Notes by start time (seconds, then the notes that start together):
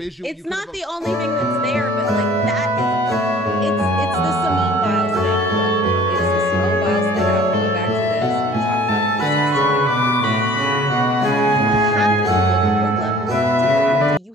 1.01 C#4 E4 A4
1.05 A2 C#5
1.14 D5
1.23 C#5
1.30 D5
1.38 B2 C#5
1.46 D5
1.55 C#5
1.74 A2 D5
2.03 B3 E4 B4
2.08 G#2 B4 E5
2.43 A2
2.77 B2 F#5
3.06 C#4 E4 A4
3.11 A2 C#5 E5
3.45 G#2 C#5
3.79 F#2 G#5
4.13 E2 A4 F#5
4.48 F#2
4.82 G#2 E5
5.12 C#4 F#4 A4
5.17 F#2 A4 C#5
5.50 G#2
5.84 F#2 B4
6.14 C#4 G#4
6.18 F2 G#4 C#5
6.52 F#2
6.85 G#2 D5
7.15 A3 F#4 A4
7.19 F#2 A4 C#5
7.52 G#2 A4
7.86 A2 E5
8.21 B2 A4 F#5
8.55 A2 G#5
8.88 G#2 A5
9.18 D3 F#4 B4 B5
9.54 C#3 C#6
9.88 B2 D6
10.23 A2 F#4 B5
10.57 C#3
10.90 B2 F#5
11.20 G#3 F4 C#5
11.24 C#3 G#4 G#5
11.59 A2
11.92 G#2 G#5
12.23 A3 F#4 A4 C#5
12.28 F#2 F#5
12.62 G#2
12.96 A2
13.27 B3 F#4 D5
13.31 B2 B4 E5
13.66 C#3
14.00 D3 D5